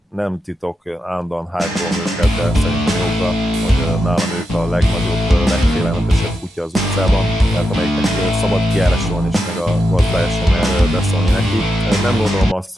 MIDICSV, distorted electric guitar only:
0, 0, Header, 1, 3, 480
1, 0, Start_track
1, 0, Tempo, 645856
1, 1666, Time_signature, 4, 2, 24, 8
1, 9303, End_track
2, 0, Start_track
2, 0, Title_t, "Distorted electric guitar"
2, 0, Program_c, 0, 30
2, 1656, Note_on_c, 0, 45, 84
2, 1664, Note_on_c, 0, 52, 99
2, 1771, Note_off_c, 0, 45, 0
2, 1778, Note_off_c, 0, 52, 0
2, 1780, Note_on_c, 0, 45, 66
2, 1787, Note_on_c, 0, 52, 73
2, 1893, Note_off_c, 0, 45, 0
2, 1895, Note_off_c, 0, 52, 0
2, 1896, Note_on_c, 0, 50, 93
2, 1898, Note_on_c, 0, 57, 103
2, 1901, Note_on_c, 0, 62, 114
2, 2134, Note_off_c, 0, 50, 0
2, 2135, Note_off_c, 0, 57, 0
2, 2136, Note_off_c, 0, 62, 0
2, 2138, Note_on_c, 0, 52, 94
2, 2139, Note_on_c, 0, 45, 81
2, 2147, Note_on_c, 0, 57, 91
2, 2733, Note_off_c, 0, 45, 0
2, 2734, Note_off_c, 0, 52, 0
2, 2736, Note_on_c, 0, 48, 79
2, 2738, Note_on_c, 0, 55, 96
2, 2739, Note_off_c, 0, 57, 0
2, 2853, Note_off_c, 0, 48, 0
2, 2855, Note_off_c, 0, 55, 0
2, 2856, Note_on_c, 0, 45, 63
2, 2865, Note_on_c, 0, 52, 68
2, 3053, Note_off_c, 0, 45, 0
2, 3057, Note_off_c, 0, 52, 0
2, 3344, Note_on_c, 0, 45, 70
2, 3350, Note_on_c, 0, 52, 75
2, 3536, Note_off_c, 0, 45, 0
2, 3539, Note_off_c, 0, 52, 0
2, 3574, Note_on_c, 0, 45, 94
2, 3579, Note_on_c, 0, 52, 110
2, 3584, Note_on_c, 0, 57, 122
2, 3927, Note_off_c, 0, 45, 0
2, 3930, Note_on_c, 0, 48, 86
2, 3934, Note_off_c, 0, 52, 0
2, 3937, Note_off_c, 0, 57, 0
2, 3940, Note_on_c, 0, 55, 93
2, 3941, Note_on_c, 0, 60, 86
2, 4170, Note_off_c, 0, 48, 0
2, 4175, Note_off_c, 0, 55, 0
2, 4176, Note_off_c, 0, 60, 0
2, 4177, Note_on_c, 0, 51, 88
2, 4180, Note_on_c, 0, 58, 96
2, 4294, Note_off_c, 0, 51, 0
2, 4295, Note_off_c, 0, 58, 0
2, 4309, Note_on_c, 0, 45, 66
2, 4312, Note_on_c, 0, 52, 73
2, 4408, Note_off_c, 0, 45, 0
2, 4416, Note_off_c, 0, 52, 0
2, 4417, Note_on_c, 0, 45, 62
2, 4425, Note_on_c, 0, 52, 69
2, 4525, Note_off_c, 0, 45, 0
2, 4532, Note_off_c, 0, 52, 0
2, 4534, Note_on_c, 0, 45, 85
2, 4541, Note_on_c, 0, 52, 108
2, 4652, Note_off_c, 0, 45, 0
2, 4655, Note_off_c, 0, 52, 0
2, 5024, Note_on_c, 0, 43, 91
2, 5031, Note_on_c, 0, 50, 97
2, 5031, Note_on_c, 0, 55, 102
2, 5257, Note_off_c, 0, 43, 0
2, 5259, Note_off_c, 0, 50, 0
2, 5260, Note_off_c, 0, 55, 0
2, 5262, Note_on_c, 0, 45, 93
2, 5266, Note_on_c, 0, 52, 98
2, 5270, Note_on_c, 0, 57, 113
2, 5496, Note_off_c, 0, 45, 0
2, 5498, Note_off_c, 0, 52, 0
2, 5500, Note_off_c, 0, 57, 0
2, 5506, Note_on_c, 0, 45, 102
2, 5508, Note_on_c, 0, 52, 99
2, 5618, Note_off_c, 0, 45, 0
2, 5619, Note_off_c, 0, 52, 0
2, 5630, Note_on_c, 0, 45, 63
2, 5635, Note_on_c, 0, 52, 72
2, 5744, Note_off_c, 0, 45, 0
2, 5747, Note_on_c, 0, 50, 91
2, 5749, Note_off_c, 0, 52, 0
2, 5752, Note_on_c, 0, 62, 106
2, 5753, Note_on_c, 0, 57, 105
2, 5978, Note_off_c, 0, 50, 0
2, 5981, Note_off_c, 0, 57, 0
2, 5981, Note_off_c, 0, 62, 0
2, 5982, Note_on_c, 0, 45, 88
2, 5989, Note_on_c, 0, 52, 87
2, 5994, Note_on_c, 0, 57, 96
2, 6576, Note_off_c, 0, 45, 0
2, 6579, Note_off_c, 0, 52, 0
2, 6582, Note_off_c, 0, 57, 0
2, 6590, Note_on_c, 0, 55, 101
2, 6593, Note_on_c, 0, 48, 81
2, 6700, Note_off_c, 0, 55, 0
2, 6701, Note_off_c, 0, 48, 0
2, 6712, Note_on_c, 0, 45, 54
2, 6715, Note_on_c, 0, 52, 67
2, 6900, Note_off_c, 0, 45, 0
2, 6902, Note_off_c, 0, 52, 0
2, 7191, Note_on_c, 0, 45, 68
2, 7195, Note_on_c, 0, 52, 82
2, 7380, Note_off_c, 0, 45, 0
2, 7382, Note_off_c, 0, 52, 0
2, 7426, Note_on_c, 0, 52, 98
2, 7428, Note_on_c, 0, 45, 90
2, 7433, Note_on_c, 0, 57, 106
2, 7777, Note_off_c, 0, 45, 0
2, 7779, Note_off_c, 0, 52, 0
2, 7780, Note_on_c, 0, 48, 90
2, 7782, Note_off_c, 0, 57, 0
2, 7784, Note_on_c, 0, 55, 86
2, 7787, Note_on_c, 0, 60, 99
2, 8016, Note_off_c, 0, 48, 0
2, 8018, Note_off_c, 0, 55, 0
2, 8019, Note_off_c, 0, 60, 0
2, 8024, Note_on_c, 0, 51, 82
2, 8030, Note_on_c, 0, 58, 96
2, 8138, Note_off_c, 0, 51, 0
2, 8138, Note_on_c, 0, 43, 83
2, 8140, Note_off_c, 0, 58, 0
2, 8144, Note_on_c, 0, 50, 89
2, 8149, Note_on_c, 0, 55, 119
2, 8370, Note_off_c, 0, 50, 0
2, 8373, Note_off_c, 0, 55, 0
2, 8373, Note_on_c, 0, 45, 90
2, 8375, Note_off_c, 0, 43, 0
2, 8376, Note_on_c, 0, 52, 109
2, 8487, Note_off_c, 0, 52, 0
2, 8490, Note_on_c, 0, 55, 78
2, 8493, Note_off_c, 0, 45, 0
2, 8497, Note_on_c, 0, 62, 94
2, 8611, Note_off_c, 0, 55, 0
2, 8615, Note_off_c, 0, 62, 0
2, 8615, Note_on_c, 0, 45, 82
2, 8616, Note_on_c, 0, 52, 93
2, 8620, Note_on_c, 0, 57, 82
2, 8850, Note_off_c, 0, 45, 0
2, 8852, Note_on_c, 0, 43, 93
2, 8853, Note_on_c, 0, 50, 98
2, 8855, Note_off_c, 0, 52, 0
2, 8857, Note_off_c, 0, 57, 0
2, 8861, Note_on_c, 0, 55, 103
2, 9214, Note_off_c, 0, 43, 0
2, 9214, Note_off_c, 0, 50, 0
2, 9218, Note_off_c, 0, 55, 0
2, 9227, Note_on_c, 0, 45, 90
2, 9235, Note_on_c, 0, 52, 90
2, 9303, Note_off_c, 0, 45, 0
2, 9303, Note_off_c, 0, 52, 0
2, 9303, End_track
3, 0, Start_track
3, 0, Title_t, "Muted distorted electric guitar strokes"
3, 3107, Note_on_c, 9, 29, 62
3, 3181, Note_off_c, 9, 29, 0
3, 4661, Note_on_c, 9, 29, 53
3, 4735, Note_off_c, 9, 29, 0
3, 6957, Note_on_c, 9, 29, 60
3, 7031, Note_off_c, 9, 29, 0
3, 9303, End_track
0, 0, End_of_file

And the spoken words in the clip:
nem titok, állandóan hype őket, de szerintem joggal hogy nálam ők a legnagyobb, legfélelmetesebb kutya az utcában, hát amelyiknek szabad kiárása van, és még a gazdája sem mer beszólni neki. Nem gondolom azt,